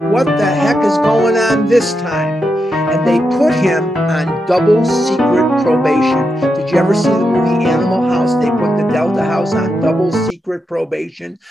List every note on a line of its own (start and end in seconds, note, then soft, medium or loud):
0.00 0.21 E3 medium
0.00 0.21 E4 medium
0.00 0.21 G4 medium
0.26 0.39 D3 medium
0.26 0.39 D4 medium
0.26 0.39 D5 medium
0.42 0.67 D3 medium
0.42 0.67 D4 medium
0.42 0.68 D5 medium
0.57 0.74 C#4 loud
0.72 0.98 F#3 medium
0.72 1.19 D4 loud
0.72 0.98 F#4 medium
0.72 0.98 A4 medium
1.03 1.16 D3 medium
1.03 1.16 D4 medium
1.03 1.16 D5 medium
1.18 1.44 F#3 medium
1.18 1.44 F#4 medium
1.18 1.44 A4 medium
1.49 1.75 C#3 medium
1.49 1.75 C#4 medium
1.49 1.75 C#5 medium
1.80 2.05 F3 medium
1.80 2.06 F4 medium
1.80 2.06 G#4 medium
2.11 2.36 D#3 medium
2.11 2.37 D#4 medium
2.11 2.37 D#5 medium
2.42 2.67 G3 medium
2.42 2.67 G4 medium
2.42 2.67 B4 medium
2.72 2.85 D#3 medium
2.72 2.85 D#4 medium
2.72 2.85 D#5 medium
2.87 3.12 D#3 medium
2.87 3.13 D#4 medium
2.87 3.13 D#5 medium
3.04 3.21 A#3 medium
3.18 3.44 F#3 medium
3.18 3.65 B3 medium
3.18 3.44 F#4 medium
3.18 3.44 G#4 medium
3.49 3.62 D#3 medium
3.49 3.62 D#4 medium
3.49 3.62 D#5 medium
3.65 3.90 F#3 medium
3.65 3.90 F#4 medium
3.65 3.90 G#4 medium
3.95 4.21 E3 medium
3.95 4.21 E4 medium
3.95 4.21 E5 medium
4.27 4.52 G3 medium
4.27 4.52 G4 medium
4.27 4.52 A#4 medium
4.57 4.82 E3 medium
4.57 4.83 E4 medium
4.57 4.83 E5 medium
4.74 4.90 A#3 medium
4.88 5.13 G3 medium
4.88 5.05 B3 medium
4.88 5.13 G4 medium
4.88 5.14 A#4 medium
5.04 5.19 C4 medium
5.19 5.31 B2 medium
5.19 5.31 B3 loud
5.19 5.36 D4 loud
5.19 5.32 B4 medium
5.33 5.59 B2 medium
5.33 5.59 B3 medium
5.33 5.49 D#4 loud
5.33 5.59 B4 medium
5.50 5.67 C#4 loud
5.64 5.90 D#3 medium
5.64 5.83 B3 loud
5.64 5.90 D#4 medium
5.64 5.90 F#4 medium
5.81 6.27 C4 loud
5.96 6.08 C3 medium
5.96 6.08 C4 medium
5.96 6.09 C5 medium
6.11 6.36 D#3 medium
6.11 6.36 D#4 medium
6.11 6.37 F#4 medium
6.42 6.67 C#3 medium
6.42 6.67 C#4 medium
6.42 6.68 C#5 medium
6.73 6.98 E3 medium
6.73 6.90 F#3 loud
6.73 6.98 E4 medium
6.73 6.98 G#4 medium
6.89 7.04 G#3 medium
7.04 7.29 C#3 medium
7.04 7.21 A3 loud
7.04 7.29 C#4 medium
7.04 7.30 C#5 medium
7.19 7.65 A#3 medium
7.34 7.60 E3 medium
7.34 7.60 E4 medium
7.34 7.60 F#4 medium
7.65 7.78 B2 medium
7.65 7.80 D#3 medium
7.65 7.78 B3 medium
7.65 7.78 B4 medium
7.81 8.06 B2 medium
7.81 7.98 F#3 medium
7.81 8.06 B3 medium
7.81 8.07 B4 medium
7.96 8.46 B3 loud
8.12 8.37 D#3 medium
8.12 8.37 D#4 medium
8.12 8.37 F#4 medium
8.43 8.56 B2 medium
8.43 8.61 A#3 medium
8.43 8.56 B3 medium
8.43 8.56 B4 medium
8.58 8.84 D#3 medium
8.58 8.90 G#3 loud
8.58 8.84 D#4 medium
8.58 8.84 F#4 medium
8.89 9.14 B2 medium
8.89 9.15 B3 medium
8.89 9.15 B4 medium
9.05 9.55 G3 medium
9.20 9.46 D3 medium
9.20 9.46 D4 medium
9.20 9.46 E4 medium
9.52 9.77 A2 medium
9.52 9.68 F#3 medium
9.52 9.77 A3 medium
9.52 9.77 A4 medium
9.70 10.12 E3 medium
9.82 10.08 C#3 medium
9.82 10.08 C#4 medium
9.82 10.08 E4 medium
10.13 10.26 A2 medium
10.13 10.26 A3 medium
10.13 10.26 A4 medium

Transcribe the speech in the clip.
What the heck is going on this time? And they put him on double secret probation. Did you ever see the movie Animal House? They put the Delta House on double secret probation.